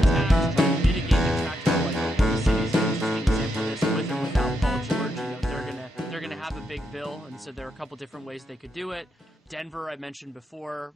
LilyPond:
<<
  \new Staff \with { instrumentName = "Baritone saxophone" } { \clef bass \time 4/4 \key a \lydian \tempo 4 = 111 e,8 e8 cis8 r8 e,4 e,8 e,8 | a,8 a,8 a,8 a,8 a,8 a,8 a,8 cis8 | b,8 b8 a8 b,8 b,4 b,8 g,8 | gis,8 gis,8 gis,8 gis,8 gis,8 r8 gis,8 cis8 |
b,8 b8 a8 b,8 b,4 b,8 b,8 | }
  \new DrumStaff \with { instrumentName = "Drums" } \drummode { \time 4/4 <cymc bd>8 <cymc bd sn>8 <cymc sn>8 <cymc bd>8 <cymc bd>8 cymc8 <cymc sn>8 cymc8 | <cymc bd>8 <cymc bd sn>8 <cymc sn>8 cymc8 <cymc bd>8 cymc8 <cymc sn>8 cymc16 sn16 | <cymc bd>8 <cymc bd>8 <cymc sn>8 cymc8 <cymc bd>8 cymc8 <cymc sn>8 cymc8 | <cymc bd>8 <cymc bd>8 <cymc sn>8 cymc8 <cymc bd>8 cymc8 <cymc sn>8 cymc8 |
<cymc bd>8 <cymc bd>8 <cymc sn>8 <cymc bd>8 <cymc bd>8 cymc8 <cymc sn>8 cymc8 | }
>>